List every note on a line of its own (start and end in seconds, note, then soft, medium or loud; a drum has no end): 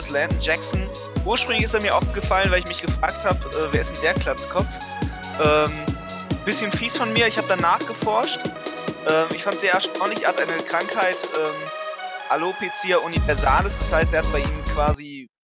0.00 1.15 G#2 medium
0.00 1.15 G#3 medium
0.00 1.15 D#4 medium
0.00 2.84 B4 medium
0.00 0.17 C#5 medium
0.00 riser medium
0.09 open hi-hat loud
0.20 1.08 C#5 medium
0.20 closed hi-hat medium
0.30 kick loud
0.30 snare soft
0.30 closed hi-hat medium
0.52 open hi-hat loud
0.63 closed hi-hat medium
0.73 kick loud
0.73 snare soft
0.73 closed hi-hat medium
0.95 open hi-hat loud
1.05 closed hi-hat medium
1.16 2.86 E2 medium
1.16 2.86 E3 medium
1.16 2.86 F#4 medium
1.16 1.34 E5 loud
1.16 kick loud
1.16 snare soft
1.16 closed hi-hat medium
1.38 1.65 F#5 medium
1.38 open hi-hat loud
1.48 closed hi-hat medium
1.59 kick loud
1.59 snare medium
1.59 closed hi-hat medium
1.70 1.88 D#5 medium
1.80 open hi-hat loud
1.91 2.79 D#5 loud
1.91 open hi-hat medium
2.02 kick loud
2.02 snare medium
2.02 closed hi-hat medium
2.23 kick medium
2.23 open hi-hat loud
2.34 closed hi-hat medium
2.45 kick loud
2.45 snare medium
2.45 closed hi-hat medium
2.66 open hi-hat loud
2.77 closed hi-hat medium
2.88 4.57 C#2 medium
2.88 4.57 C#3 medium
2.88 4.57 E4 medium
2.88 4.57 D#5 medium
2.88 3.06 D#5 medium
2.88 kick loud
2.88 snare medium
2.88 closed hi-hat medium
3.09 3.36 E5 medium
3.09 open hi-hat loud
3.20 closed hi-hat medium
3.31 kick loud
3.31 snare medium
3.31 closed hi-hat medium
3.41 3.59 C#5 medium
3.52 open hi-hat loud
3.63 4.50 C#5 loud
3.63 closed hi-hat medium
3.73 kick loud
3.73 snare medium
3.73 closed hi-hat medium
3.95 open hi-hat loud
4.06 closed hi-hat medium
4.16 kick loud
4.16 snare medium
4.16 closed hi-hat medium
4.38 open hi-hat loud
4.48 closed hi-hat medium
4.59 6.29 F#2 medium
4.59 7.98 F#3 medium
4.59 6.29 G#4 medium
4.59 6.29 A#4 medium
4.59 4.77 F#5 loud
4.59 kick loud
4.59 snare medium
4.59 closed hi-hat medium
4.80 5.08 G#5 loud
4.80 open hi-hat loud
4.91 closed hi-hat medium
5.02 kick loud
5.02 snare medium
5.02 closed hi-hat medium
5.13 5.31 F#5 medium
5.23 open hi-hat loud
5.34 6.22 E5 loud
5.34 open hi-hat medium
5.45 kick loud
5.45 snare medium
5.45 closed hi-hat medium
5.66 kick medium
5.66 open hi-hat loud
5.77 closed hi-hat medium
5.88 kick loud
5.88 snare medium
5.88 closed hi-hat medium
6.09 open hi-hat loud
6.20 closed hi-hat medium
6.30 8.00 B2 medium
6.30 8.00 D#4 medium
6.30 8.00 C#5 medium
6.30 6.49 D#5 loud
6.30 kick loud
6.30 snare medium
6.30 closed hi-hat medium
6.52 6.79 D#5 loud
6.52 snare medium
6.52 open hi-hat loud
6.63 closed hi-hat medium
6.73 kick loud
6.73 snare medium
6.73 closed hi-hat medium
6.84 7.02 C#5 medium
6.95 snare medium
6.95 open hi-hat loud
7.05 7.93 C#5 medium
7.05 closed hi-hat medium
7.16 kick loud
7.16 snare medium
7.16 closed hi-hat medium
7.38 snare medium
7.38 open hi-hat loud
7.48 closed hi-hat medium
7.59 kick loud
7.59 snare medium
7.59 closed hi-hat medium
7.80 snare medium
7.80 open hi-hat loud
7.91 closed hi-hat medium
8.02 9.72 E2 medium
8.02 9.72 E3 medium
8.02 9.72 F#4 medium
8.02 11.41 B4 medium
8.02 8.20 E5 loud
8.02 kick loud
8.02 snare medium
8.02 closed hi-hat medium
8.23 8.51 F#5 medium
8.23 snare medium
8.23 open hi-hat loud
8.34 closed hi-hat medium
8.45 kick loud
8.45 snare medium
8.45 closed hi-hat medium
8.55 8.74 D#5 medium
8.66 snare medium
8.66 open hi-hat loud
8.77 9.65 D#5 loud
8.77 open hi-hat medium
8.88 kick loud
8.88 snare medium
8.88 closed hi-hat medium
9.09 kick medium
9.09 snare medium
9.09 open hi-hat loud
9.20 closed hi-hat medium
9.31 kick loud
9.31 snare medium
9.31 closed hi-hat medium
9.52 snare medium
9.52 open hi-hat loud
9.63 closed hi-hat medium
9.73 11.43 G#2 medium
9.73 11.43 G#3 medium
9.73 11.43 D#4 medium
9.73 9.92 D#5 loud
9.73 kick loud
9.73 snare medium
9.73 closed hi-hat medium
9.84 snare medium
9.95 10.22 D#5 loud
9.95 snare medium
9.95 open hi-hat loud
10.06 snare medium
10.06 closed hi-hat medium
10.16 kick loud
10.16 snare medium
10.16 closed hi-hat medium
10.27 10.45 C#5 loud
10.27 snare medium
10.38 snare medium
10.38 open hi-hat loud
10.48 11.36 C#5 loud
10.48 snare medium
10.48 closed hi-hat medium
10.59 kick loud
10.59 snare medium
10.59 closed hi-hat medium
10.70 snare medium
10.81 snare loud
10.81 open hi-hat loud
10.91 snare medium
10.91 closed hi-hat medium
11.02 kick loud
11.02 snare loud
11.02 closed hi-hat medium
11.13 snare medium
11.23 snare loud
11.23 open hi-hat loud
11.34 snare medium
11.34 closed hi-hat medium
11.45 11.63 C#5 loud
11.66 11.94 D#5 loud
11.98 12.17 F#5 medium
12.20 13.08 G#5 loud
13.16 14.86 G#3 medium
13.16 14.86 B3 medium
13.16 14.86 D#4 medium
13.16 13.34 D#5 loud
13.16 kick loud
13.16 closed hi-hat medium
13.16 crash loud
13.16 sub drop medium
13.27 13.35 G#1 medium
13.38 13.46 G#1 loud
13.38 13.65 D#5 loud
13.38 open hi-hat loud
13.48 13.56 G#1 medium
13.48 closed hi-hat medium
13.59 kick loud
13.59 clap loud
13.59 closed hi-hat medium
13.70 13.78 G#1 medium
13.70 13.88 C#5 loud
13.80 13.89 G#1 loud
13.80 open hi-hat loud
13.91 13.99 G#1 medium
13.91 14.79 C#5 loud
13.91 closed hi-hat medium
14.02 kick loud
14.02 closed hi-hat medium
14.12 14.21 G#1 medium
14.23 14.31 G#1 loud
14.23 open hi-hat loud
14.34 14.42 G#1 medium
14.34 closed hi-hat medium
14.45 kick loud
14.45 clap loud
14.45 closed hi-hat medium
14.55 14.63 G#1 medium
14.66 14.74 G#1 loud
14.66 open hi-hat loud
14.77 14.85 G#1 medium
14.77 closed hi-hat medium
14.88 14.94 E3 medium
14.88 14.94 E4 medium
14.88 14.94 F#4 medium
14.88 14.94 B4 medium
14.88 14.94 E5 loud
14.88 kick loud
14.88 closed hi-hat medium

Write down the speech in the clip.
ist Landon Jackson. Ursprünglich ist er mir aufgefallen, weil ich mich gefragt habe, äh, wer ist denn der Klatzkopf? Ähm, bisschen fies von mir, ich habe dann nachgeforscht. Ähm, ich fand es sehr erstaunlich, er hat eine Krankheit, ähm, Alopecia universalis, das heißt, er hat bei ihm quasi